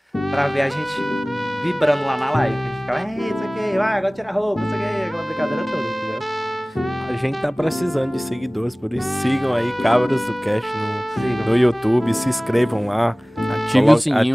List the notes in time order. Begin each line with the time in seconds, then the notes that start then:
0.14 G1 G2 G3 B3 D4 G4
0.71 B4
0.97 G3 B3 D4 G4
1.10 G3 B3 D4 G4
1.26 B4
1.81 A4
2.34 C2 C3 G3 C4 E4 G4
2.92 G4
3.16 G3 C4 E4 G4
3.30 G3 C4 E4 A4
3.71 G3 C4 E4 A4
4.54 A1 A2 A3 C4 E4 A4
5.11 C5
5.37 A3 C4 E4 C5
5.51 A3 C4 E4 A4
5.67 C5
6.21 A4
6.75 F1 F2 G3 C4 F4 G4
7.33 G4
7.57 G3 C4 F4 A4
7.71 G3 C4 F4 G4
8.12 G3 C4 F4 A4
8.95 G1 G2 G3 B3 D4 G4
9.54 B4
9.78 G3 B3 D4 G4
9.91 G3 B3 D4 G4
10.08 B4
10.63 A4
11.16 C2 C3 G3 C4 E4 G4
11.71 G4
11.97 G3 C4 E4 A4
12.12 G3 C4 E4 A4
12.54 G3 C4 E4 A4
13.37 A1 A2 A3 C4 E4 A4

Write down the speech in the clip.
pra ver a gente vibrando lá na live. Que a gente ficava, ei, não sei o que, ah, agora tira a roupa, não sei o que, aquela brincadeira toda, entendeu? A gente tá precisando de seguidores, por isso sigam aí Cabras do Cast no, Sigam. no YouTube, se inscrevam lá. Ative o sininho.